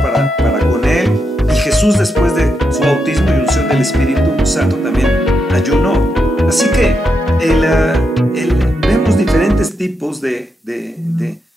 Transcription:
0.00 0.13 E5 loud
0.15 0.26 C#3 loud
0.15 0.57 E5 loud
0.39 0.49 C#2 medium
0.39 0.76 B3 medium
0.39 0.76 C#4 medium
0.39 0.76 E4 medium
0.39 0.76 G#4 medium
0.39 0.76 A#4 medium
0.59 0.71 D#2 medium
0.59 1.45 B4 loud
0.83 0.93 G#1 loud
0.83 1.58 B3 medium
0.83 1.58 D#4 medium
0.83 1.58 F#4 medium
0.83 1.58 G#4 medium
0.83 1.58 B4 medium
1.05 1.15 G#2 loud
1.39 1.49 G#1 loud
1.48 1.60 G#1 loud
1.48 1.69 D#5 loud
1.71 1.82 G#1 loud
1.71 2.17 D#5 loud
1.94 2.04 G#2 medium
2.15 2.27 G#1 loud
2.15 2.54 B3 medium
2.15 2.54 D#4 medium
2.15 2.54 F#4 medium
2.15 2.54 G#4 medium
2.15 2.62 A#4 medium
2.15 2.54 D#5 medium
2.39 2.49 A#1 medium
2.60 2.71 C#2 loud
2.60 4.37 C#3 medium
2.60 7.90 E3 medium
2.60 4.37 G#3 medium
2.60 4.37 B3 medium
2.60 3.36 B3 medium
2.60 3.36 C#4 medium
2.60 4.37 E4 medium
2.60 3.36 E4 medium
2.60 3.36 G#4 medium
2.60 2.76 B4 loud
2.60 3.36 B4 medium
2.75 2.82 D#5 medium
2.82 2.93 C#3 loud
2.82 3.24 C#5 loud
3.16 3.27 C#2 loud
3.26 3.38 C#2 loud
3.26 3.50 D#5 loud
3.48 3.60 C#2 loud
3.48 3.69 E5 loud
3.71 3.82 C#3 loud
3.71 4.17 E5 loud
3.94 4.04 C#2 loud
3.94 4.32 B3 medium
3.94 4.32 C#4 medium
3.94 4.32 E4 medium
3.94 4.32 G#4 medium
3.94 4.32 B4 medium
4.15 4.26 D#2 loud
4.15 5.07 D#5 loud
4.39 4.49 F#1 loud
4.39 6.15 F#3 medium
4.39 6.15 A#3 medium
4.39 5.13 A#3 medium
4.39 6.15 C#4 medium
4.39 5.13 C#4 medium
4.39 5.14 E4 medium
4.39 5.14 F#4 medium
4.39 6.15 F#4 medium
4.39 5.14 A#4 medium
4.61 4.71 F#2 loud
4.94 5.04 F#1 loud
5.04 5.15 F#1 loud
5.04 5.25 C#5 loud
5.26 5.38 F#1 loud
5.26 5.69 A#4 medium
5.50 5.60 F#2 loud
5.71 5.82 F#1 loud
5.71 6.09 A#3 medium
5.71 6.09 C#4 medium
5.71 6.09 E4 medium
5.71 6.09 F#4 medium
5.71 5.91 A#4 medium
5.71 6.09 A#4 medium
5.93 6.04 G#1 loud
5.93 6.14 A#4 medium
6.15 6.26 E1 loud
6.15 7.92 G#3 medium
6.15 6.91 B3 medium
6.15 8.80 B3 medium
6.15 6.91 D#4 medium
6.15 6.91 E4 medium
6.15 6.91 G#4 medium
6.15 7.92 G#4 medium
6.15 6.36 B4 loud
6.15 6.91 B4 medium
6.15 7.92 D#5 medium
6.37 6.49 E2 medium
6.37 6.61 B4 medium
6.60 6.83 C#5 medium
6.72 6.82 E1 loud
6.82 6.93 E1 loud
6.82 7.05 D#5 loud
7.04 7.15 E1 loud
7.04 7.25 B4 loud
7.26 7.38 E2 medium
7.26 7.50 B4 medium
7.49 7.60 E1 loud
7.49 7.87 B3 medium
7.49 7.87 D#4 medium
7.49 7.87 E4 medium
7.49 7.87 G#4 medium
7.49 7.72 A#4 medium
7.49 7.87 C#5 medium
7.71 7.82 F#1 medium
7.71 8.56 G#4 medium
7.94 8.04 B1 loud
7.94 9.69 D#3 medium
7.94 8.82 F#3 medium
7.94 8.69 B3 medium
7.94 8.69 D#4 medium
7.94 8.69 F#4 medium
7.94 9.69 F#4 medium
7.94 8.69 A#4 medium
7.94 8.69 B4 medium
8.16 8.26 B2 loud
8.50 8.60 B1 loud
8.61 8.71 B1 loud
8.83 8.93 F#1 loud
8.83 9.69 F#3 medium
8.83 9.21 C#4 loud
8.83 9.69 C#4 medium
8.83 9.20 D#4 medium
8.83 9.20 F#4 medium
8.83 9.21 A#4 medium
8.83 9.20 C#5 loud
9.05 9.15 F#2 loud
9.27 9.38 F#1 medium
9.27 9.65 C#4 medium
9.27 9.65 D#4 medium
9.27 9.65 F#4 medium
9.27 9.65 A#4 medium
9.27 9.65 D#5 loud
9.50 9.60 G#1 medium

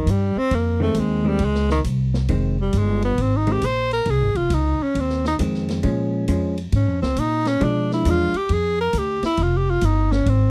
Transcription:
0.00 0.12 D#3 medium
0.06 0.34 G2 medium
0.06 kick soft
0.06 hi-hat pedal medium
0.06 ride medium
0.11 0.40 G3 medium
0.36 0.56 C4 loud
0.36 muted upright bass stroke soft
0.51 0.94 F2 medium
0.51 0.82 A#3 medium
0.51 kick soft
0.51 ride medium
0.80 1.22 D#3 medium
0.80 1.23 G#3 medium
0.80 1.01 A3 medium
0.80 1.23 C4 medium
0.94 1.39 D#2 medium
0.94 kick soft
0.94 hi-hat pedal medium
0.94 ride medium
0.99 1.30 G#3 medium
1.24 1.39 D#3 medium
1.24 1.46 G3 medium
1.24 1.39 G#3 medium
1.24 1.39 C4 medium
1.39 1.83 C#2 medium
1.39 kick soft
1.39 ride medium
1.45 1.71 G#3 loud
1.55 snare soft
1.70 1.80 D#3 medium
1.70 snare soft
1.84 2.28 C2 medium
1.84 kick soft
1.84 hi-hat pedal medium
1.84 ride medium
2.14 snare soft
2.28 2.72 F1 medium
2.28 2.56 D#3 medium
2.28 2.56 G#3 medium
2.28 2.56 C4 medium
2.28 kick soft
2.28 ride medium
2.61 2.79 G3 medium
2.73 3.17 G1 medium
2.73 kick soft
2.73 hi-hat pedal medium
2.73 ride medium
2.78 3.04 G#3 medium
3.02 3.23 B3 medium
3.02 ride soft
3.18 3.61 G#1 medium
3.18 3.38 C4 medium
3.18 kick soft
3.18 ride medium
3.37 3.53 D#4 medium
3.47 3.61 D#3 medium
3.47 3.61 G#3 medium
3.47 3.61 C4 medium
3.47 ride soft
3.52 3.67 G4 medium
3.62 4.05 A#1 medium
3.62 3.92 C5 loud
3.62 kick soft
3.62 hi-hat pedal medium
3.62 ride medium
3.91 4.12 A#4 loud
3.91 ride soft
4.05 4.20 C2 medium
4.05 kick soft
4.05 ride medium
4.10 4.38 G#4 medium
4.20 4.34 G#1 medium
4.35 4.49 F1 medium
4.35 4.55 F4 medium
4.35 ride soft
4.50 4.78 C#2 medium
4.50 4.84 D#4 medium
4.50 kick soft
4.50 hi-hat pedal medium
4.50 ride medium
4.79 5.01 C#4 medium
4.79 muted upright bass stroke soft
4.95 5.38 D#2 medium
4.95 kick soft
4.95 ride medium
5.00 5.27 C4 medium
5.09 snare soft
5.25 5.36 D#4 medium
5.25 snare soft
5.39 5.82 F2 medium
5.39 5.83 D#3 medium
5.39 5.82 G#3 medium
5.39 5.83 C4 medium
5.39 kick soft
5.39 hi-hat pedal medium
5.39 ride medium
5.54 snare soft
5.69 snare soft
5.69 ride soft
5.83 6.27 A#2 medium
5.83 6.26 F3 medium
5.83 6.26 G#3 medium
5.83 6.26 C#4 medium
5.83 kick soft
5.83 ride medium
6.28 6.71 F2 medium
6.28 6.55 F3 soft
6.28 6.55 G#3 medium
6.28 6.55 C#4 medium
6.28 kick soft
6.28 hi-hat pedal medium
6.28 ride medium
6.57 ride soft
6.72 6.87 G#2 medium
6.72 7.01 C#4 medium
6.72 kick soft
6.72 ride medium
6.87 7.02 F2 medium
7.02 7.15 C#2 medium
7.02 7.21 C4 medium
7.02 snare medium
7.16 7.59 A#2 medium
7.16 7.50 D#4 loud
7.16 kick soft
7.16 hi-hat pedal medium
7.16 ride medium
7.45 7.66 C#4 loud
7.45 snare soft
7.45 ride soft
7.60 8.04 B2 medium
7.60 8.03 F3 medium
7.60 8.04 G#3 medium
7.60 8.04 D4 medium
7.60 7.92 D4 medium
7.60 kick soft
7.60 ride medium
7.91 8.11 E4 medium
7.91 snare soft
8.05 8.32 E2 loud
8.05 8.32 F3 medium
8.05 8.32 G#3 medium
8.05 8.32 D4 medium
8.05 kick soft
8.05 hi-hat pedal medium
8.05 ride medium
8.10 8.39 F4 medium
8.34 8.54 G4 medium
8.34 muted upright bass stroke soft
8.34 ride medium
8.49 8.92 F2 medium
8.49 8.80 G#4 medium
8.49 kick soft
8.49 ride medium
8.81 8.99 A#4 loud
8.93 9.21 D2 medium
8.93 kick soft
8.93 hi-hat pedal medium
8.93 ride medium
8.98 9.25 G4 medium
9.22 9.44 E4 loud
9.22 muted upright bass stroke soft
9.22 snare medium
9.22 ride soft
9.37 9.81 F1 medium
9.37 kick soft
9.37 ride medium
9.43 9.58 F4 medium
9.57 9.72 G4 medium
9.70 9.86 F4 medium
9.81 10.25 G1 medium
9.81 10.13 D#4 medium
9.81 kick soft
9.81 hi-hat pedal medium
9.81 ride medium
10.12 10.31 C#4 medium
10.12 snare medium
10.26 10.50 G#1 medium
10.26 10.50 C4 medium
10.26 kick soft
10.26 ride medium

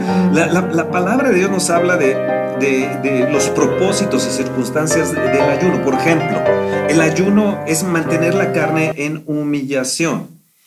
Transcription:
0.00 0.11 D3 medium
0.00 0.11 A3 medium
0.00 0.11 F#4 soft
0.00 0.10 A4 medium
0.00 0.11 F#5 medium
0.00 0.07 G5 medium
0.00 0.10 A5 loud
0.07 1.71 G2 medium
0.07 1.14 A#4 soft
0.07 1.14 G5 medium
0.35 0.88 D3 soft
0.62 1.72 A#3 medium
0.90 1.46 D3 soft
1.18 1.73 D4 soft
1.18 1.71 D5 medium
1.47 1.74 D3 soft
1.74 2.26 C3 soft
1.74 2.53 D#4 soft
1.74 2.52 G4 soft
1.74 2.03 C5 medium
2.01 2.53 G3 soft
2.01 2.16 D5 medium
2.14 2.28 D#5 medium
2.28 2.81 C3 soft
2.28 3.06 C5 soft
2.28 3.05 D#5 soft
2.28 2.79 G5 medium
2.54 3.33 G3 soft
2.81 3.34 C3 soft
2.81 3.10 F5 medium
3.07 3.22 D#5 medium
3.21 3.34 D5 medium
3.34 4.86 F2 medium
3.34 3.89 F4 medium
3.34 3.89 G#4 medium
3.34 3.59 C5 medium
3.59 4.39 C3 soft
3.59 3.74 B4 medium
3.72 3.86 C5 medium
3.88 4.87 G#3 soft
3.88 4.62 F4 soft
3.88 4.62 G#4 soft
3.88 4.36 C5 medium
4.14 4.88 C4 soft
4.40 4.89 C3 soft
4.90 6.42 F2 medium
4.90 5.63 A4 medium
4.90 5.16 D5 medium
5.17 5.92 C3 soft
5.17 5.29 D#5 medium
5.26 5.40 F5 medium
5.40 6.43 D3 soft
5.40 6.14 C5 medium
5.40 6.15 D5 medium
5.40 5.88 A5 medium
5.67 6.43 F3 medium
5.93 6.44 C3 medium
5.93 6.17 G5 medium
6.20 6.33 F5 medium
6.32 6.46 D#5 medium
6.46 8.02 G2 medium
6.46 6.98 G4 medium
6.46 6.98 B4 medium
6.46 6.73 D5 medium
6.72 7.50 D3 soft
6.72 6.86 C5 medium
6.85 6.97 D5 medium
6.98 8.02 B3 soft
6.98 7.75 G4 soft
6.98 7.75 B4 soft
6.98 7.48 D5 medium
7.25 8.03 D4 soft
7.52 8.04 D3 soft
8.05 8.92 C3 soft
8.05 8.84 G4 soft
8.05 8.84 C5 soft
8.05 8.33 D#5 medium
8.33 8.85 G3 soft
8.33 8.62 F5 medium
8.60 8.92 D#4 soft
8.60 8.87 G5 medium
8.87 8.92 G3 soft
8.87 8.92 D#5 medium

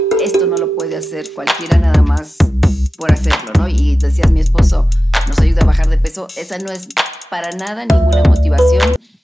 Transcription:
0.11 0.32 A4 medium
0.11 closed hi-hat medium
0.19 closed hi-hat medium
0.27 closed hi-hat medium
0.34 0.55 G4 medium
0.34 closed hi-hat medium
0.57 closed hi-hat medium
0.80 closed hi-hat medium
1.03 closed hi-hat medium
1.26 closed hi-hat medium
1.48 clap loud
1.48 closed hi-hat medium
1.55 closed hi-hat medium
1.61 closed hi-hat medium
1.66 closed hi-hat medium
1.71 1.93 D2 loud
1.71 kick loud
1.71 closed hi-hat medium
1.94 2.16 D2 loud
1.94 kick loud
1.94 closed hi-hat medium
2.17 closed hi-hat medium
2.40 2.62 C2 loud
2.40 kick loud
2.40 closed hi-hat medium
2.63 2.85 C2 loud
2.63 kick medium
2.63 open hi-hat medium
2.86 closed hi-hat soft
2.94 closed hi-hat soft
3.01 closed hi-hat medium
3.09 3.31 C2 loud
3.09 kick medium
3.09 closed hi-hat medium
3.17 closed hi-hat medium
3.24 closed hi-hat medium
3.32 clap loud
3.32 closed hi-hat soft
3.39 closed hi-hat soft
3.47 closed hi-hat soft
3.55 4.21 C2 loud
3.55 kick medium
3.55 closed hi-hat medium
3.78 closed hi-hat medium
4.00 closed hi-hat medium
4.23 4.57 E1 loud
4.23 kick loud
4.23 closed hi-hat medium
4.46 closed hi-hat medium
4.58 5.35 E1 loud
4.58 kick loud
4.69 closed hi-hat medium
4.92 closed hi-hat medium
5.15 clap loud
5.15 closed hi-hat medium
5.21 closed hi-hat medium
5.27 closed hi-hat medium
5.33 closed hi-hat medium
5.38 5.60 E1 loud
5.38 kick loud
5.38 closed hi-hat medium
5.61 6.05 E1 loud
5.61 kick loud
5.61 closed hi-hat medium
5.84 closed hi-hat medium
6.07 closed hi-hat medium
6.29 open hi-hat medium
6.52 closed hi-hat soft
6.60 closed hi-hat soft
6.68 closed hi-hat medium
6.75 closed hi-hat medium
6.83 closed hi-hat medium
6.90 closed hi-hat medium
6.98 clap loud
6.98 closed hi-hat medium
7.06 closed hi-hat medium
7.13 closed hi-hat soft
7.22 closed hi-hat medium
7.44 closed hi-hat medium
7.52 closed hi-hat medium
7.59 closed hi-hat medium
7.67 closed hi-hat medium
7.90 8.23 D2 loud
7.90 8.10 E5 loud
7.90 kick loud
7.90 closed hi-hat medium
8.12 8.33 D5 medium
8.12 closed hi-hat medium
8.25 8.96 D2 loud
8.25 kick loud
8.36 closed hi-hat medium
8.58 8.96 B4 medium
8.58 closed hi-hat medium
8.81 clap loud
8.81 closed hi-hat medium
8.87 closed hi-hat medium

